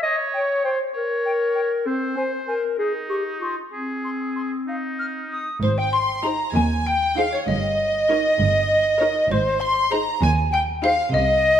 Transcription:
0.03 oboe C#5, clarinet D#5
0.34 clarinet C#5, flute G5
0.64 clarinet C5, flute G5
0.94 clarinet A#4, oboe C#5
1.26 flute G5
1.55 flute G5
1.86 clarinet C4, oboe C5
2.17 clarinet C5, flute G#5
2.48 clarinet A#4, flute G#5
2.78 oboe D#4, clarinet G#4
3.09 clarinet G4, flute C#6
3.41 clarinet F4, flute C#6
3.72 clarinet C4, oboe G#4
4.04 flute C6
4.36 flute C6
4.67 oboe D#4, flute F5
4.99 flute F6
5.30 flute D#6
5.62 double bass section G#1, cello section G#2, xylophone C5, flute C5, violin section C5
5.78 xylophone G5, violin section G5, flute G5
5.93 flute C6, xylophone C6, violin section C6
6.24 viola section D#4 G#4, violin section C5 A#5, xylophone A#5, flute A#5
6.55 cello section D#2, double bass section D#2, violin section G#5, flute G#5, xylophone G#5
6.86 flute G5, xylophone G5, violin section G5
7.16 viola section D#4 G#4, violin section C5 F5, flute F5, xylophone F5
7.33 xylophone C#5, flute C#5, violin section C#5
7.48 double bass section G1, cello section G2, flute D#5, xylophone D#5, violin section D#5
8.09 viola section D#4 A#4, violin section C#5
8.39 double bass section G1, cello section G2
9.00 viola section D#4 A#4, violin section C#5
9.30 double bass section G#1, cello section G#2, violin section C5, xylophone C5, flute C5
9.60 flute C6, xylophone C6, violin section C6
9.91 viola section D#4 G#4, violin section C5 A#5, flute A#5, xylophone A#5
10.21 double bass section D#2, cello section D#2, flute G#5, violin section G#5, xylophone G#5
10.52 flute G5, violin section G5, xylophone G5
10.83 viola section D#4 G#4, violin section C5 F5, flute F5, xylophone F5
11.12 double bass section C2, cello section C3, flute D#5, violin section D#5, xylophone D#5

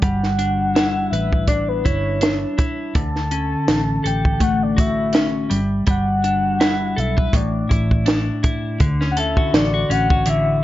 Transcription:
Already playing: clean electric guitar D3
0.02 fingered electric bass G1, clean electric guitar G3, soft synth lead F#5, kick, closed hi-hat
0.23 snare
0.39 clean electric guitar D4, closed hi-hat
0.75 clean electric guitar E4, snare, closed hi-hat
1.11 fingered electric bass A1, clean electric guitar B4, soft synth lead E5, closed hi-hat
1.33 kick
1.48 clean electric guitar D4, soft synth lead D5, kick, closed hi-hat
1.68 soft synth lead B4
1.85 fingered electric bass G1, clean electric guitar E4, soft synth lead C#5, kick, closed hi-hat
2.21 clean electric guitar D4, snare, closed hi-hat
2.58 clean electric guitar E4, kick, closed hi-hat
2.95 fingered electric bass D2, clean electric guitar D3, soft synth lead A5, kick, closed hi-hat
3.16 snare
3.31 clean electric guitar C#4, closed hi-hat
3.68 fingered electric bass A1, snare, closed hi-hat
4.04 fingered electric bass A1, clean electric guitar A4, soft synth lead G5, closed hi-hat
4.25 kick
4.40 clean electric guitar A3, soft synth lead F#5, kick, closed hi-hat
4.63 soft synth lead D5
4.76 clean electric guitar F#4, soft synth lead E5, kick, closed hi-hat
5.13 clean electric guitar C#4, snare, closed hi-hat
5.50 fingered electric bass G1, clean electric guitar G3, closed hi-hat
5.87 fingered electric bass G1, clean electric guitar G3, soft synth lead F#5, kick, closed hi-hat
6.24 clean electric guitar D4, closed hi-hat
6.60 clean electric guitar E4, snare, closed hi-hat
6.96 fingered electric bass B1, clean electric guitar A4, soft synth lead E5, closed hi-hat
7.17 clean electric guitar B4, kick
7.33 fingered electric bass A1, clean electric guitar A2, soft synth lead D5, kick, closed hi-hat
7.69 fingered electric bass A1, clean electric guitar E4, kick, closed hi-hat
7.91 kick
8.06 clean electric guitar D4, snare, closed hi-hat
8.43 clean electric guitar E4, kick, closed hi-hat
8.80 fingered electric bass D2, clean electric guitar D3, kick, closed hi-hat
9.01 clean electric guitar C#4, snare
9.11 soft synth lead F#5
9.17 clean electric guitar A4, soft synth lead E5, closed hi-hat
9.37 clean electric guitar F#4, kick
9.54 fingered electric bass A1, soft synth lead D5, snare, closed hi-hat
9.74 clean electric guitar F#4
9.90 fingered electric bass A1, clean electric guitar C#4, soft synth lead F#5, closed hi-hat
10.10 clean electric guitar F#4, kick
10.26 clean electric guitar D3, soft synth lead E5, closed hi-hat

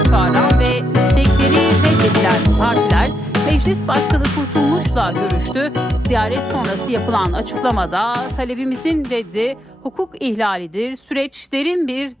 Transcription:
Already playing: ambient pad D#3 B3
0.05 cello B2, tonewheel organ B3 D#4 F#4, ambient pad F#4, kick, closed hi-hat
0.35 nylon-string guitar F#3 B3 D#4
0.50 cello B2, tonewheel organ B3 D#4 F#4, kick
0.65 closed hi-hat
0.95 cello B2, nylon-string guitar F#3 B3 D#4, tonewheel organ B3 D#4 F#4
1.10 muted nylon-string guitar stroke, kick
1.25 cello F#2, ambient pad C#3, tonewheel organ A3 C#4 F#4, kick, snare, closed hi-hat
1.40 snare
1.55 nylon-string guitar C#4 F#4 A4, snare
1.70 cello F#2, snare
1.85 cello A2, tonewheel organ A3 C#4 E4, snare, closed hi-hat
2.00 snare
2.15 cello G#2, tonewheel organ A3 C#4 E4, nylon-string guitar C#4 E4 A4, snare
2.30 snare
2.45 cello G#2, ambient pad D#3 B3 G#4, tonewheel organ G#3 B3 D#4, kick, closed hi-hat
2.75 nylon-string guitar B3 D#4 G#4
2.90 cello G#2, tonewheel organ G#3 B3 D#4, kick
3.05 closed hi-hat
3.35 cello G#2, tonewheel organ G#3 B3 D#4, nylon-string guitar B3 D#4 G#4, snare, clap
3.50 muted nylon-string guitar stroke, kick
3.65 cello G#2, closed hi-hat
3.95 nylon-string guitar B3 D#4 G#4, snare
4.10 cello F#2, kick, cross-stick
4.25 snare, clap, closed hi-hat
4.55 cello G#2, tonewheel organ G#3 B3 D#4, nylon-string guitar B3 D#4 G#4
4.85 cello B2, tonewheel organ F#3 B3 D#4, ambient pad F#4, kick, closed hi-hat
5.15 nylon-string guitar B3 D#4 F#4
5.30 cello B2, tonewheel organ F#3 B3 D#4, kick
5.45 closed hi-hat
5.75 cello B2, tonewheel organ F#3 B3 D#4, nylon-string guitar B3 D#4 F#4
5.90 muted nylon-string guitar stroke, kick
6.05 cello F#2, ambient pad C#3 A3, tonewheel organ F#3 A3 C#4, kick, closed hi-hat
6.35 nylon-string guitar A3 C#4 F#4
6.50 cello E2, cross-stick
6.65 snare, clap, closed hi-hat
6.95 cello F#2, tonewheel organ F#3 A3 C#4, nylon-string guitar A3 C#4 F#4
7.25 ambient pad D#3 B3 G#4, tonewheel organ G#3 B3 D#4, kick
7.55 nylon-string guitar B3 D#4 G#4
7.70 tonewheel organ G#3 B3 D#4, kick
8.15 tonewheel organ G#3 B3 D#4, nylon-string guitar B3 D#4 G#4, snare, clap
8.30 muted nylon-string guitar stroke, kick
8.75 nylon-string guitar B3 D#4 G#4, snare
8.90 kick, cross-stick
9.05 snare, clap
9.35 tonewheel organ G#3 B3 D#4, nylon-string guitar B3 D#4 G#4
9.65 tonewheel organ F#3 B3 D#4, ambient pad B3 F#4
9.95 nylon-string guitar B3 D#4 F#4
10.10 tonewheel organ F#3 B3 D#4
10.55 tonewheel organ F#3 B3 D#4, nylon-string guitar B3 D#4 F#4
10.70 muted nylon-string guitar stroke
10.85 ambient pad C#3 A3, tonewheel organ F#3 A3 C#4
11.15 nylon-string guitar A3 C#4 F#4, snare
11.45 snare, clap
11.75 tonewheel organ F#3 A3 C#4, nylon-string guitar A3 C#4 F#4

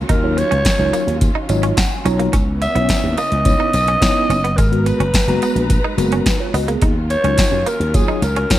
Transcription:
Already playing: string section D#3 F#3 C#4 F4
0.09 slap bass D#2, clean electric guitar D#4, alto saxophone A#4, kick, closed hi-hat, tambourine
0.23 tine electric piano F#3 D#4 F4 C#5
0.37 alto saxophone C#5, muted clean electric guitar stroke, closed hi-hat, tambourine
0.51 slap bass C#2, clean electric guitar C#4, closed hi-hat
0.65 kick, snare, closed hi-hat, tambourine
0.79 slap bass C#2, tine electric piano F#3 D#4 F4 C#5
0.93 clean electric guitar A#3, closed hi-hat, tambourine
1.07 slap bass D#2, closed hi-hat
1.21 kick, closed hi-hat, tambourine
1.35 clean electric guitar D#4
1.49 slap bass G#1, tine electric piano F#3 D#4 F4 C#5 D#5, muted clean electric guitar stroke, closed hi-hat, tambourine
1.63 clean electric guitar C#4, closed hi-hat
1.77 tine electric piano F#5, muted clean electric guitar stroke, kick, snare, closed hi-hat, tambourine
1.91 tine electric piano G#5
2.05 slap bass B1, tine electric piano F#3 D#4 F4 C#5 A#5, clean electric guitar C#4, closed hi-hat, tambourine
2.19 clean electric guitar A#3, closed hi-hat
2.33 slap bass C#2, string section C#3 E3 B3 C#4, clean electric guitar C#4, kick, closed hi-hat, tambourine
2.62 alto saxophone E5, muted clean electric guitar stroke, closed hi-hat, tambourine
2.75 slap bass B1, tine electric piano B3 C#4 E4 C#5, clean electric guitar B3, closed hi-hat
2.89 kick, snare, closed hi-hat, tambourine
3.04 slap bass D#2
3.18 clean electric guitar A#3, alto saxophone D#5, closed hi-hat, tambourine
3.32 slap bass C#2, closed hi-hat
3.45 tine electric piano B3 D#4 E4 C#5, kick, closed hi-hat, tambourine
3.60 clean electric guitar D#4
3.73 slap bass B1, muted clean electric guitar stroke, closed hi-hat, tambourine
3.88 clean electric guitar C#4, closed hi-hat
4.01 tine electric piano B3 D#4 E4 C#5, muted clean electric guitar stroke, kick, snare, closed hi-hat, tambourine
4.29 slap bass F#1, clean electric guitar C#4, closed hi-hat, tambourine
4.44 clean electric guitar B3, closed hi-hat
4.57 slap bass G#1, string section F#3 G#3 B4 A#5, clean electric guitar G#3, alto saxophone A#4, kick, closed hi-hat, tambourine
4.71 tine electric piano G#3 B3 F#4 A#4, closed hi-hat
4.86 alto saxophone B4, muted clean electric guitar stroke, closed hi-hat, tambourine
5.00 slap bass F#1, clean electric guitar C#4, closed hi-hat
5.14 kick, snare, closed hi-hat, tambourine
5.27 slap bass F#1, tine electric piano G#3 B3 F#4 A#5, closed hi-hat
5.42 clean electric guitar B3, closed hi-hat, tambourine
5.55 slap bass A#1, closed hi-hat
5.70 kick, closed hi-hat, tambourine
5.84 clean electric guitar D#4
5.97 slap bass F#1, tine electric piano G#3 B3 F#4 A#4, muted clean electric guitar stroke, closed hi-hat, tambourine
6.12 clean electric guitar C#4, closed hi-hat
6.26 tine electric piano D#4 B4, muted clean electric guitar stroke, kick, snare, closed hi-hat, tambourine
6.40 tine electric piano F4 C#5
6.54 slap bass C#2, clean electric guitar B3, tine electric piano F#4 D#5, open hi-hat, tambourine
6.68 clean electric guitar A#3, tine electric piano B3 G#4, closed hi-hat
6.82 slap bass D#2, string section D#3 C#4 F4, clean electric guitar D#4, kick, closed hi-hat
7.10 alto saxophone C#5, muted clean electric guitar stroke, closed hi-hat, tambourine
7.23 slap bass C#2, tine electric piano F#3 D#4 F4 C#5, clean electric guitar C#4, closed hi-hat
7.38 kick, snare, closed hi-hat, tambourine
7.52 slap bass F#2
7.66 clean electric guitar A#3, alto saxophone A#4, closed hi-hat, tambourine
7.80 slap bass D#2, closed hi-hat
7.94 tine electric piano F#3 D#4 F4 C#5, alto saxophone G#4, kick, closed hi-hat, tambourine
8.08 clean electric guitar D#4
8.22 slap bass C#2, alto saxophone A#4, muted clean electric guitar stroke, closed hi-hat, tambourine
8.36 clean electric guitar C#4, closed hi-hat
8.50 tine electric piano F#3 D#4 F4 C#5, muted clean electric guitar stroke, kick, snare, closed hi-hat, tambourine

